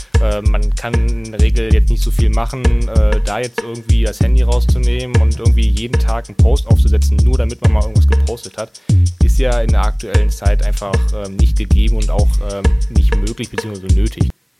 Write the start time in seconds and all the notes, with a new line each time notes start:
0.00 shaker
0.14 G#1, cross-stick, closed hi-hat, shaker
0.31 shaker
0.46 F1, shaker
0.62 shaker
0.77 closed hi-hat, shaker
0.94 kick, cross-stick, shaker
1.08 shaker
1.25 shaker
1.39 G1, kick, closed hi-hat, shaker
1.56 shaker
1.71 F1, kick, shaker
1.87 shaker
2.02 closed hi-hat, shaker
2.19 kick, shaker
2.33 shaker
2.50 shaker
2.64 F1, kick, cross-stick, closed hi-hat, shaker
2.81 shaker
2.96 F1, kick, shaker
3.12 cross-stick, shaker
3.27 closed hi-hat, shaker
3.44 shaker
3.58 cross-stick, shaker
3.75 shaker
3.89 G#1, closed hi-hat, shaker
4.06 shaker
4.21 A#1, kick, shaker
4.37 shaker
4.52 closed hi-hat, shaker
4.69 kick, shaker
4.83 shaker
5.00 shaker
5.14 C#2, cross-stick, closed hi-hat, shaker
5.31 shaker
5.46 A#1, shaker
5.62 shaker
5.77 closed hi-hat, shaker
5.93 kick, cross-stick, shaker
6.08 shaker
6.25 shaker
6.39 C2, kick, closed hi-hat, shaker
6.56 shaker
6.71 C#2, kick, shaker
6.87 shaker
7.02 closed hi-hat, shaker
7.19 kick, shaker
7.33 shaker
7.50 shaker
7.64 C#2, kick, cross-stick, closed hi-hat, shaker
7.81 shaker
7.96 C#2, shaker
8.12 cross-stick, shaker
8.27 closed hi-hat, shaker
8.43 shaker
8.58 shaker
8.75 shaker
8.89 F2, closed hi-hat, shaker
9.06 shaker
9.21 F1, kick, shaker
9.37 shaker
9.52 closed hi-hat, shaker
9.69 kick, shaker
9.83 shaker
10.00 shaker
10.14 G#1, cross-stick, closed hi-hat, shaker
10.31 shaker
10.46 F1, shaker
10.62 shaker
10.77 closed hi-hat, shaker
10.93 kick, cross-stick, shaker
11.08 shaker
11.25 shaker
11.39 G1, kick, closed hi-hat, shaker
11.56 shaker
11.71 F1, kick, shaker
11.87 shaker
12.02 closed hi-hat, shaker
12.19 kick, shaker
12.33 shaker
12.50 shaker
12.64 F1, kick, cross-stick, closed hi-hat, shaker
12.81 shaker
12.96 F1, kick, shaker
13.12 cross-stick, shaker
13.27 closed hi-hat, shaker
13.43 shaker
13.58 cross-stick, shaker
13.75 shaker
13.89 G#1, closed hi-hat, shaker
14.06 shaker
14.21 A#1, kick, shaker